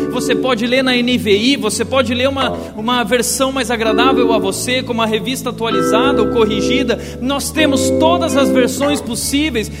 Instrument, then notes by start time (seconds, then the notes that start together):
vibraphone
Already playing: C#4 D4 F#4 A4
3.85 C#4 D4 F#4
3.89 A4
5.70 C4 E4 G4 B4
7.55 C4 E4 G4 C5
8.29 C4 E4 G4 C5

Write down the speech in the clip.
Você pode ler na NVI. Você pode ler uma, uma versão mais agradável a você, como a revista atualizada ou corrigida. Nós temos todas as versões possíveis.